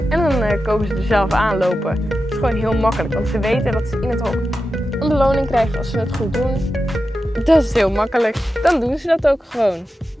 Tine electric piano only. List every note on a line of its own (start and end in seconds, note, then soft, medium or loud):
0.00 0.30 A#2 medium
0.00 0.30 C#3 medium
0.00 0.11 F#3 medium
0.00 0.50 C#4 loud
0.11 0.51 F#3 medium
0.30 0.51 C#3 medium
0.51 1.30 D#3 medium
0.70 1.50 G#3 medium
0.91 1.91 B3 medium
1.11 2.12 D#4 loud
1.32 1.91 D#3 medium
1.71 2.12 G#3 loud
1.92 2.12 D#3 medium
2.12 2.91 C#3 medium
2.32 3.12 G#3 medium
2.52 3.53 A#2 medium
2.72 3.73 C#4 loud
2.92 3.51 C#3 medium
3.13 3.32 G#3 medium
3.33 3.73 G#3 loud
3.52 3.73 C#3 medium
3.73 4.52 B2 medium
3.92 4.72 F#3 medium
4.12 5.13 A#3 medium
4.33 5.34 B3 loud
4.54 5.13 B2 medium
4.73 4.92 F#3 medium
4.93 5.34 F#3 loud
5.14 5.34 B2 medium
5.34 6.13 C#3 medium
5.54 6.33 F#3 medium
5.74 6.75 A#2 medium
5.94 6.95 C#4 loud
6.14 6.73 C#3 medium
6.34 6.54 F#3 medium
6.55 6.95 F#3 medium
6.75 6.95 C#3 medium